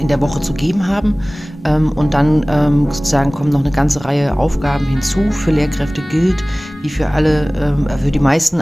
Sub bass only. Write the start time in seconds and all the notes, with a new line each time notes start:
Already playing: D1
0.89 F#1
1.01 F#1
1.67 D#1
2.00 D1
3.53 F#1
3.65 F#1
4.31 G1
4.64 F#1
6.17 G#1
6.29 G#1
6.95 G1
7.28 F#1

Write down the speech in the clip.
in der Woche zu geben haben. Ähm, und dann ähm, sozusagen kommen noch eine ganze Reihe Aufgaben hinzu. Für Lehrkräfte gilt, wie für alle, ähm, äh, für die meisten